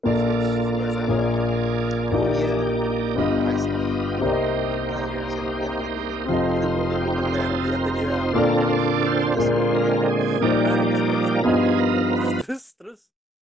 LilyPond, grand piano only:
\new Staff \with { instrumentName = "Grand piano" } { \time 6/8 \key bes \major \tempo 4. = 58 <bes,, bes, bes f' a' d''>4. <bes,, bes, bes f' aes' des'' d''>4. | <bes,, bes, bes ees' ges' g' d''>4. <g,, g, b f' g' dis''>4. | <c, c c' g' bes' d'' ees''>2. | <f,, f, c' f' a' ees''>2. |
<bes, bes f' a' d''>4. <bes, bes f' aes' d''>4. | <bes, bes ees' g' c'' d''>4. <g, b f' g' dis''>4. | }